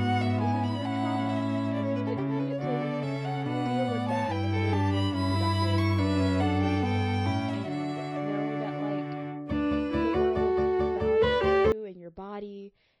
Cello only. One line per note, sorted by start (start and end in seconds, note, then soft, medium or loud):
0.00 0.82 G#2 soft
0.84 2.18 A2 soft
2.16 2.40 C#3 soft
2.60 3.04 D3 soft
3.03 3.47 C#3 soft
3.46 3.90 B2 soft
3.88 4.30 A2 soft
4.30 5.12 G2 medium
5.14 6.01 G2 medium
5.99 6.85 F#2 medium
6.84 7.28 G2 medium
7.26 7.70 A2 soft
7.71 9.26 D3 soft
9.50 9.58 D2 soft
9.71 9.79 D2 soft
9.94 10.02 D2 medium
10.15 10.23 D2 soft
10.36 10.44 D2 soft
10.58 10.66 D2 soft
10.80 10.88 D2 soft
11.01 11.09 D2 medium
11.22 11.30 D2 medium
11.44 11.52 D2 medium
11.65 11.72 D2 medium